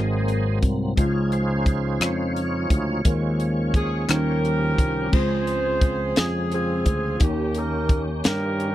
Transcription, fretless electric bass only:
0.00 0.59 G#1 medium
0.63 0.95 C2 medium
0.98 1.98 C#2 medium
2.00 2.66 F2 medium
2.70 3.02 D2 medium
3.05 4.05 D#2 medium
4.09 4.78 D#2 medium
4.78 5.10 C2 medium
5.13 6.13 C#2 medium
6.18 6.83 F2 medium
6.85 7.18 D2 medium
7.21 8.21 D#2 medium
8.26 8.74 G2 medium

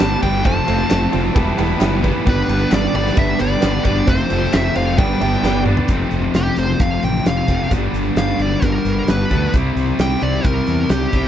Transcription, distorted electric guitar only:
0.00 0.20 G3 medium
0.00 0.21 B3 loud
0.00 0.22 D4 loud
0.00 0.22 G4 medium
0.22 0.44 G3 loud
0.22 0.44 B3 medium
0.22 0.44 D4 loud
0.22 0.45 G4 loud
0.44 0.66 F3 loud
0.44 0.66 A3 loud
0.44 0.67 C4 loud
0.44 0.67 F4 loud
0.67 0.88 F3 loud
0.67 0.89 A3 loud
0.67 0.90 C4 loud
0.67 0.90 F4 loud
0.89 1.10 F3 medium
0.89 1.11 A3 loud
0.89 1.12 C4 loud
0.89 1.12 F4 loud
1.12 1.34 F3 medium
1.12 1.34 A3 medium
1.12 1.35 C4 medium
1.12 1.35 F4 medium
1.35 1.56 E3 loud
1.35 1.57 G3 loud
1.35 1.58 B3 loud
1.35 1.58 E4 loud
1.57 1.78 E3 medium
1.57 1.79 G3 loud
1.57 1.79 B3 loud
1.57 1.80 E4 loud
1.79 2.02 E3 medium
1.79 2.03 G3 medium
1.79 2.03 B3 medium
1.79 2.03 E4 medium
2.03 2.25 E3 loud
2.03 2.25 G3 loud
2.03 2.26 B3 loud
2.03 2.26 E4 loud
2.25 2.48 G2 loud
2.25 2.48 D3 loud
2.25 2.49 G3 loud
2.25 2.49 B3 loud
2.25 2.50 D4 loud
2.49 2.69 G2 medium
2.49 2.70 D3 loud
2.49 2.71 G3 medium
2.49 2.71 B3 loud
2.49 2.72 D4 loud
2.70 2.93 G2 medium
2.70 2.94 D3 loud
2.70 2.94 G3 loud
2.70 2.95 B3 loud
2.70 2.96 D4 loud
2.94 3.15 G2 medium
2.94 3.16 D3 medium
2.94 3.17 G3 loud
2.94 3.18 B3 loud
2.94 3.18 D4 medium
3.17 3.38 G2 medium
3.17 3.39 D3 medium
3.17 3.40 G3 loud
3.17 3.40 B3 loud
3.17 3.41 D4 loud
3.39 3.60 G2 loud
3.39 3.61 D3 loud
3.39 3.62 G3 loud
3.39 3.63 B3 loud
3.39 3.63 D4 loud
3.62 3.83 G2 medium
3.62 3.84 D3 medium
3.62 3.85 G3 medium
3.62 3.85 B3 medium
3.62 3.86 D4 loud
3.85 4.06 G2 medium
3.85 4.07 D3 medium
3.85 4.07 G3 loud
3.85 4.07 B3 loud
3.85 4.08 D4 loud
4.08 4.29 F2 loud
4.08 4.30 C3 loud
4.08 4.31 F3 loud
4.08 4.31 A3 loud
4.08 4.32 C4 loud
4.30 4.51 F2 medium
4.30 4.52 C3 loud
4.30 4.52 F3 loud
4.30 4.53 A3 loud
4.30 4.53 C4 loud
4.52 4.73 F2 medium
4.52 4.74 C3 loud
4.52 4.75 F3 medium
4.52 4.75 A3 loud
4.52 4.75 C4 loud
4.74 4.96 F2 medium
4.74 4.97 C3 medium
4.74 4.97 F3 loud
4.74 4.97 A3 medium
4.74 4.98 C4 loud
4.97 5.19 G2 loud
4.97 5.19 D3 medium
4.97 5.20 G3 loud
4.97 5.21 B3 loud
4.97 5.21 D4 loud
5.20 5.42 G2 loud
5.20 5.43 D3 loud
5.20 5.43 G3 loud
5.20 5.44 B3 loud
5.20 5.45 D4 loud
5.43 5.65 G2 medium
5.43 5.65 D3 medium
5.43 5.66 G3 loud
5.43 5.66 B3 medium
5.43 5.67 D4 loud
5.66 5.88 G2 medium
5.66 5.88 D3 medium
5.66 5.88 G3 loud
5.66 5.89 B3 loud
5.66 5.89 D4 loud
5.89 7.47 F2 medium
5.89 7.47 C3 medium
5.89 7.48 F3 medium
5.89 7.47 A3 loud
5.89 7.46 C4 loud
7.47 7.70 F2 medium
7.47 7.71 C3 medium
7.47 7.71 F3 medium
7.47 7.70 A3 medium
7.47 7.70 C4 medium
7.70 9.29 G2 medium
7.70 9.29 D3 medium
7.70 9.32 G3 loud
7.70 9.31 B3 loud
7.70 9.29 D4 loud
9.30 9.53 D3 medium
9.30 9.55 G3 medium
9.30 9.53 B3 medium
9.30 9.52 D4 medium
9.34 9.54 G2 medium
9.54 11.12 C3 medium
9.54 11.13 G3 medium
9.54 11.12 C4 loud
9.58 11.10 E4 loud
11.11 11.28 G3 medium
11.11 11.28 C4 medium
11.11 11.28 E4 loud
11.15 11.28 C3 medium

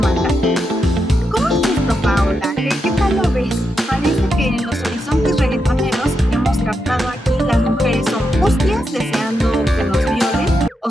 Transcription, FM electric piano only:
0.03 0.13 C4 loud
0.03 0.13 E4 medium
0.03 0.13 G4 medium
0.03 0.13 A4 loud
0.16 0.36 C4 medium
0.16 0.36 E4 medium
0.16 0.36 G4 medium
0.16 0.36 A4 loud
0.43 0.63 C4 medium
0.43 0.63 E4 medium
0.43 0.63 G4 medium
0.43 0.63 A4 loud
0.70 1.10 C4 medium
0.70 1.10 E4 medium
0.70 1.10 G4 medium
0.70 1.10 A4 medium
1.50 1.90 C4 medium
1.50 1.90 D4 medium
1.50 1.90 F4 medium
1.50 1.90 A4 loud
2.04 2.17 C4 medium
2.04 2.17 D4 medium
2.04 2.17 F4 medium
2.04 2.18 A4 loud
2.84 3.24 C4 medium
2.84 3.24 E4 medium
2.84 3.24 F4 medium
2.84 3.25 A4 loud
4.04 4.24 D4 medium
4.04 4.25 E4 medium
4.04 4.25 G4 medium
4.04 4.25 A#4 medium
4.31 5.08 G3 medium
4.31 5.08 A3 soft
4.31 5.08 D4 medium
5.11 5.36 G3 soft
5.11 5.36 A3 soft
5.11 5.36 D4 soft
5.11 5.26 A4 loud
5.25 5.38 C5 loud
5.39 5.66 C5 medium
5.66 5.78 A4 medium
5.79 5.93 G4 medium
5.93 6.06 F4 medium
6.06 6.31 A4 medium
6.45 6.81 G3 soft
6.45 6.81 A3 soft
6.45 6.82 D4 medium
7.27 7.40 C5 medium
7.40 7.52 D5 loud
7.53 7.81 D5 loud
7.79 8.04 G3 soft
7.79 8.04 A3 soft
7.79 8.04 D4 medium
7.79 7.94 C5 medium
7.93 8.07 G4 medium
8.06 8.20 A4 medium
8.20 8.45 C5 medium
8.33 9.09 F3 medium
8.33 9.10 C4 soft
8.33 9.10 E4 medium
9.40 9.54 C5 medium
9.54 9.66 D5 medium
9.67 9.92 D5 medium
9.94 10.07 C5 medium
10.08 10.21 A5 medium
10.21 10.33 G5 loud
10.34 10.59 F5 medium
10.47 10.68 F3 medium
10.47 10.68 C4 soft
10.47 10.68 E4 medium

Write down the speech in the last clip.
maldad. ¿Cómo es esto, Paola? ¿Qué, ¿Qué tal lo ves? Parece que en los horizontes reggaetoneros que hemos captado aquí, las mujeres son hostias deseando que nos violen o